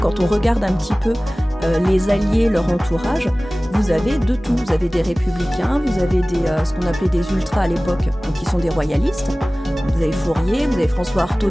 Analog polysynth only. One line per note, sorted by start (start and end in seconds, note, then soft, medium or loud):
0.00 0.40 G#3 medium
1.38 2.71 D#4 loud
2.80 3.65 B3 loud
3.75 4.18 G#3 medium
5.16 6.49 F#4 loud
6.58 7.43 D#4 loud
7.52 7.96 C#4 medium
8.94 10.26 C#4 loud
10.36 11.21 B3 loud
11.30 11.50 A3 medium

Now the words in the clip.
quand on regarde un petit peu euh, les alliés, leur entourage, vous avez de tout. Vous avez des républicains, vous avez des ce qu'on appelait des ultras à l'époque, donc qui sont des royalistes. Vous avez Fourier, vous avez François Artaud